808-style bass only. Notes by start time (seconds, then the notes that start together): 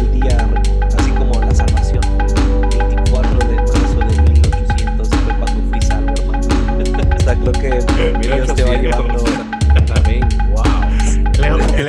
Already playing: G1
0.30 G1
0.99 G1
1.51 G1
1.68 G1
2.37 G1
3.06 G1
3.75 G1
4.09 D2
4.44 F#1
5.13 F#1
5.82 F#1
6.51 F#1
7.03 F#1
7.20 F#1
7.89 F#1
8.58 F#1
9.61 C#2
9.96 G1
10.65 G1
11.34 G1